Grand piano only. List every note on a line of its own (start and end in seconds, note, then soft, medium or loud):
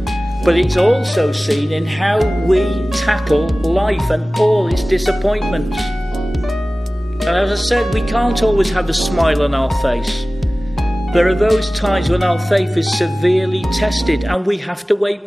0.07 0.71 G#5 loud
0.72 0.78 G#5 medium
0.78 1.06 F#5 loud
1.08 1.14 D5 medium
1.13 2.24 D#5 loud
2.20 2.54 F5 loud
2.56 2.93 D#5 medium
2.92 4.03 C#5 loud
3.99 4.07 A#5 loud
4.34 5.08 A#5 loud
5.06 5.14 F#5 loud
5.42 5.49 G#5 loud
5.72 5.78 G#5 medium
5.77 6.45 F#5 loud
6.43 6.50 D5 medium
6.49 7.19 D#5 medium
7.20 7.79 D#5 medium
7.76 9.76 C#5 loud
9.70 10.81 A#5 loud
10.78 11.06 G#5 medium
11.08 11.14 F#5 medium
11.13 11.50 F5 medium
11.49 12.23 D#5 loud
12.21 12.88 F#5 medium
12.87 12.93 G5 medium
12.92 13.66 G#5 loud
13.64 14.35 A#5 medium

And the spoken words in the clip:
But it's also seen in how we tackle life and all its disappointments. And as I said, we can't always have a smile on our face. There are those times when our faith is severely tested and we have to wait